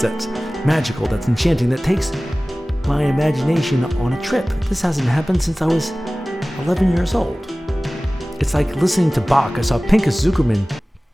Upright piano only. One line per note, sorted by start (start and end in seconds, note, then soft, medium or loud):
0.00 0.31 F#2 medium
0.00 0.31 A3 medium
0.00 0.31 B3 medium
0.00 0.31 D#4 medium
0.00 0.32 F#4 medium
0.33 0.85 F#2 loud
0.33 0.85 A3 medium
0.33 0.85 B3 medium
0.33 0.86 D#4 medium
0.33 0.86 F#4 loud
1.04 1.41 F#2 medium
1.04 1.41 A3 medium
1.04 1.40 B3 medium
1.04 1.42 D#4 medium
1.04 1.42 F#4 loud
1.41 1.92 G3 medium
1.41 1.92 B3 medium
1.41 1.93 E4 medium
1.41 1.93 G4 loud
1.96 2.44 G3 medium
1.96 2.45 B3 medium
1.96 2.45 E4 medium
1.96 2.45 G4 loud
2.48 2.82 G3 medium
2.48 2.82 B3 medium
2.48 2.82 E4 medium
2.48 2.82 G4 medium
2.84 3.35 A3 medium
2.84 3.35 C4 medium
2.84 3.36 D4 medium
2.84 3.36 F4 medium
3.39 3.52 A3 loud
3.39 3.53 C4 medium
3.39 3.54 D4 medium
3.39 3.54 F4 loud
3.54 4.26 A3 loud
3.54 4.27 C4 medium
3.54 4.27 D4 medium
3.54 4.27 F4 medium
4.28 5.61 G3 medium
4.28 5.61 A3 medium
4.28 5.61 D4 medium
4.28 5.61 G4 loud
5.68 6.02 F#2 medium
5.68 6.02 A3 medium
5.68 6.03 B3 medium
5.68 6.03 D#4 medium
5.68 6.03 F#4 loud
6.05 6.57 F#2 medium
6.05 6.57 A3 medium
6.05 6.57 B3 medium
6.05 6.57 D#4 medium
6.05 6.57 F#4 loud
6.76 7.12 F#2 medium
6.76 7.13 A3 medium
6.76 7.11 B3 medium
6.76 7.13 D#4 medium
6.76 7.13 F#4 loud
7.12 7.64 G3 medium
7.12 7.64 B3 medium
7.12 7.64 E4 medium
7.12 7.64 G4 loud
7.68 8.16 G3 medium
7.68 8.16 B3 medium
7.68 8.16 E4 medium
7.68 8.17 G4 loud
8.19 8.53 G3 medium
8.19 8.53 B3 medium
8.19 8.54 E4 medium
8.19 8.54 G4 medium
8.55 9.07 A3 medium
8.55 9.07 C4 medium
8.55 9.07 D4 medium
8.55 9.07 F4 medium
9.10 9.24 A3 medium
9.10 9.25 C4 medium
9.10 9.25 D4 medium
9.10 9.26 F4 loud
9.25 9.98 A3 medium
9.25 9.98 C4 medium
9.25 9.98 D4 medium
9.25 9.99 F4 medium
10.00 10.79 G3 medium
10.00 10.79 A3 medium
10.00 10.79 D4 medium
10.00 10.79 G4 loud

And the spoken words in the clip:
that's magical, that's enchanting, that takes my imagination on a trip. This hasn't happened since I was 11 years old. It's like listening to Bach. I saw Pinchas Zukerman